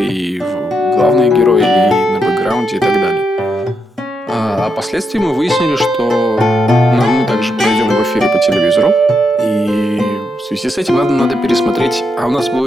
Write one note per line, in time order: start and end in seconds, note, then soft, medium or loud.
0.08 0.63 D3 medium
0.40 1.85 D4 soft
0.71 1.86 F#4 soft
0.99 1.29 D3 medium
1.30 1.59 E3 medium
1.60 1.89 F#3 medium
1.60 1.91 D5 medium
1.89 2.42 G2 medium
1.89 2.20 A4 medium
2.22 2.50 G4 medium
2.50 2.79 A4 medium
2.82 3.70 G4 medium
3.38 3.66 G2 medium
3.66 4.21 A2 medium
3.98 7.24 C#4 soft
4.28 4.57 A4 soft
4.57 5.11 E3 medium
4.57 5.17 A4 soft
5.18 5.48 A4 soft
5.48 6.02 A2 medium
5.48 5.54 A4 medium
5.48 5.79 C5 medium
5.80 5.84 A4 medium
5.80 6.09 C5 medium
6.10 6.14 A4 medium
6.10 6.39 C5 medium
6.37 6.67 A2 medium
6.37 6.67 F4 medium
6.37 6.68 A4 medium
6.68 6.97 B2 medium
6.68 6.98 F4 medium
6.68 6.98 A4 medium
6.97 7.27 C#3 medium
6.97 7.28 A4 medium
7.27 7.81 D3 medium
7.27 8.18 A3 soft
7.27 7.58 A4 soft
7.27 7.59 C5 soft
7.59 7.88 F#4 medium
7.59 7.87 A4 medium
7.88 8.18 A4 medium
7.88 8.19 C5 medium
8.20 8.73 A3 medium
8.20 8.24 F#4 medium
8.20 8.49 D5 medium
8.52 9.67 D5 medium
8.78 9.08 A4 soft
9.09 9.62 D3 medium
9.09 9.38 A4 soft
9.39 10.85 A4 soft
9.67 9.98 C5 soft
9.98 10.52 A3 medium
9.98 10.85 C5 soft
10.87 11.42 G2 medium
10.87 11.48 F4 medium
11.19 12.60 B3 medium
11.49 12.37 F4 medium
11.79 12.33 G3 medium
11.79 12.60 A4 medium
12.38 12.60 F4 medium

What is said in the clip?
и главные герои, и на бэкграунде, и так далее. А, а впоследствии мы выяснили, что мы также пройдем в эфире по телевизору. И в связи с этим надо, надо пересмотреть. А у нас было